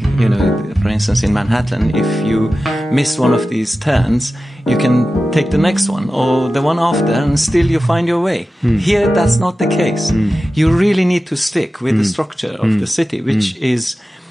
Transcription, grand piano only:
0.39 D#3 G#3 C#4 F#4
1.93 D#3 G#3 C#4 F#4
3.23 F3 A#3 D#4 G#4
4.66 D#3 G#3 C#4 F#4
5.14 F3 A#3 D#4 G4
6.21 C4 F4 G4 G#4
6.91 D#3 G#3 D4 F4
9.03 G#3 D4 G4 A#4
9.60 D#3 G#3 D4 F4

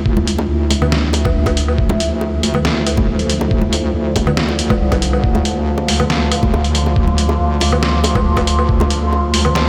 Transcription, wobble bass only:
Already playing: D2
0.49 D2
1.78 D2
3.08 D2
3.94 D2
4.80 C2
5.24 D2
6.53 D2
7.39 D2
8.69 D2

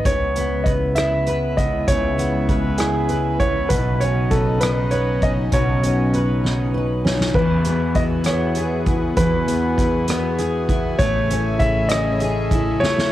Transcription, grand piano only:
0.06 C#5
0.64 D#5
0.95 E5
1.57 D#5
1.88 C#5
2.78 G#4
3.40 C#5
3.69 B4
4.00 C#5
4.31 A4
4.60 B4
4.91 C#5
5.23 D#5
5.53 C#5
7.35 B4
7.96 D#5
8.26 C#5
9.17 B4
10.99 C#5
11.59 E5
11.89 D#5
12.80 C#5

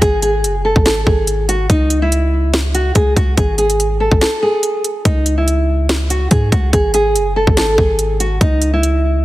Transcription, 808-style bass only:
0.02 G#1
0.44 F#1
0.76 G#1
1.07 G#1
1.70 C#2
2.95 C#2
3.16 C#2
3.37 G#1
4.12 G#1
5.05 C#2
6.31 G#2
6.52 C#2
6.73 G#1
7.15 F#1
7.47 G#1
7.78 G#1
8.41 C#2

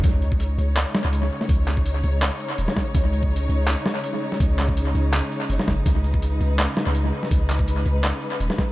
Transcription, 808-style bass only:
0.04 C#2
0.58 C#2
1.05 C#2
1.49 C#2
2.04 C#2
2.59 D#1
2.95 C#2
3.49 C#2
4.40 C#2
4.95 C#2
5.50 F#1
5.68 F#1
5.86 C#2
6.41 C#2
6.87 C#2
7.31 C#2
7.86 C#2
8.40 D#1

